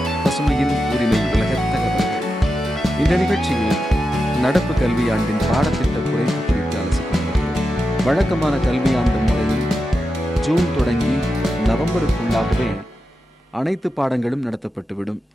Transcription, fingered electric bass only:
0.00 0.29 E2 loud
0.47 0.98 D2 loud
1.12 1.29 A1 medium
1.35 2.02 A1 loud
2.42 2.75 D2 loud
2.84 3.01 D2 loud
3.06 3.73 E2 loud
3.92 4.42 D2 loud
4.56 4.72 A#1 medium
4.77 5.28 A1 loud
5.41 5.75 E1 loud
5.84 6.01 D2 medium
6.05 6.39 D3 medium
6.49 7.00 E2 medium
7.13 7.30 E2 medium
7.35 7.52 D2 medium
7.56 7.73 D2 medium
7.77 8.12 A#1 medium
8.21 8.72 A1 loud
8.85 9.02 A1 medium
9.07 9.28 C#2 medium
9.28 9.45 D2 medium
9.49 9.83 D2 medium
9.93 10.44 E2 loud
10.58 10.75 E2 medium
10.79 10.96 D2 medium
11.01 11.18 D2 loud
11.22 11.56 A#1 medium
11.65 12.16 A1 loud
12.29 12.46 A1 medium
12.52 12.72 A1 loud

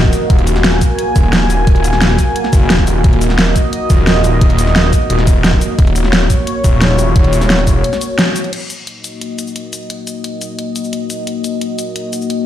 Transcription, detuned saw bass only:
0.00 0.12 D#1 loud
0.30 0.80 D#1 loud
1.16 1.66 D#1 loud
1.67 2.17 D#1 loud
2.53 2.69 F#1 loud
2.70 3.03 D#1 loud
3.04 3.54 D#1 loud
3.90 4.40 D#1 loud
4.41 4.92 D#1 loud
5.10 5.60 D#1 medium
5.79 6.29 D#1 loud
6.64 7.14 D#1 loud
7.16 7.66 D#1 loud
7.67 7.83 E1 loud

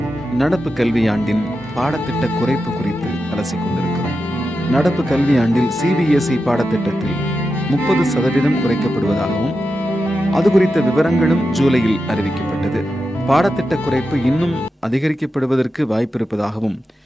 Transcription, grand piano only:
0.00 0.98 B1 soft
0.15 0.43 D4 soft
0.33 0.50 E4 soft
0.50 0.77 D4 soft
0.66 0.94 B2 soft
0.83 1.00 D4 soft
1.00 1.99 A1 soft
1.17 1.45 A3 soft
1.35 1.52 B3 soft
1.51 1.79 A3 soft
1.69 1.96 E2 soft
1.85 2.12 E4 soft
2.02 2.29 E2 soft
2.19 2.46 A3 soft
2.35 2.52 B3 soft
2.52 2.79 A3 soft
2.69 2.96 E2 soft
2.86 3.03 E4 soft
3.02 4.00 F2 soft
3.19 3.47 A3 soft
3.36 3.53 B3 soft
3.53 3.80 A3 soft
3.70 3.96 C3 soft
3.86 4.03 F4 soft
4.04 5.00 F2 soft
4.20 4.46 G3 soft
4.37 4.53 A3 soft
4.53 4.79 G3 soft
4.70 4.96 F3 soft
4.86 5.03 G4 soft
5.03 6.00 E2 medium
5.19 5.46 G3 soft
5.37 5.53 A3 soft
5.53 5.80 G3 soft
5.70 5.96 E3 soft
5.86 6.13 G4 soft
6.03 6.99 E2 soft
6.20 6.46 G3 soft
6.37 6.53 A3 soft
6.52 6.79 G3 soft
6.69 6.95 E3 soft
6.85 7.02 G4 soft
7.02 7.99 D2 medium
7.19 7.45 G3 soft
7.37 7.53 A3 soft
7.52 7.79 G3 soft
7.69 7.96 D3 soft
7.85 8.12 G4 soft
8.02 8.29 D3 soft
8.19 8.46 G3 soft
8.35 8.52 A3 soft
8.52 8.80 G3 soft
8.69 8.97 D3 soft
8.87 9.04 G4 soft
9.05 10.03 E2 medium
9.21 9.48 G3 soft
9.39 9.55 A3 soft
9.55 9.82 G3 soft
9.72 9.99 E3 soft
9.89 10.16 G4 soft
10.06 11.04 E2 soft
10.22 10.49 G3 soft
10.39 10.56 A3 soft
10.56 10.83 G3 soft
10.73 11.00 E3 soft
10.90 11.07 G4 soft
11.07 12.06 F2 medium
11.24 11.51 F3 soft
11.42 11.58 G3 soft
11.58 11.85 F3 soft
11.74 12.02 D3 soft
11.91 12.09 D4 soft
12.09 12.59 F#2 soft
12.26 12.54 A3 soft
12.44 12.59 D4 soft
12.44 12.59 C5 soft
12.61 13.13 G2 soft
12.78 13.07 G3 soft
12.96 13.13 D4 soft
12.96 13.13 B4 soft
13.15 14.21 C2 soft
13.33 13.62 G3 soft
13.51 13.70 A3 soft
13.69 13.99 G3 soft
13.87 14.17 G2 soft
14.06 14.35 E4 soft
14.24 14.53 G2 soft
14.42 14.68 G3 soft
14.60 14.68 A3 soft

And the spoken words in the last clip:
நடப்பு கல்வியாண்டின் பாடத்திட்ட குறைப்பு குறித்து அலசிக் கொண்டிருக்கிறோம். நடப்பு கல்வியாண்டில் சிபிஎஸ்இ பாடத்திட்டத்தில் முப்பது சதவீதம் குறைக்கப்படுவதாகவும் அது குறித்த விவரங்களும் ஜூலையில் அறிவிக்கப்பட்டது. பாடத்திட்ட குறைப்பு இன்னும் அதிகரிக்கப்படுவதற்கு வாய்ப்பிருப்பதாகவும்